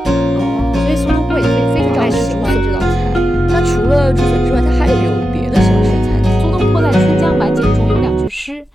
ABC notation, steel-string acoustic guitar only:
X:1
M:4/4
L:1/8
Q:"Swing 16ths" 1/4=87
K:Bbphr
V:1 name="Steel-string acoustic guitar"
[B,,F,DFB] [DFB] [F,DFB] [DFB] [B,,F,DFB]2 [F,DFB] [DB] | [F,CFA] [CFA] [F,CFA]2 [F,CFA]2 [F,CFA]2 | [A,,E,G,CEA] [G,CEA] [G,CEA] [G,CEA] [A,,E,G,CEA]2 [G,CEA]2 |]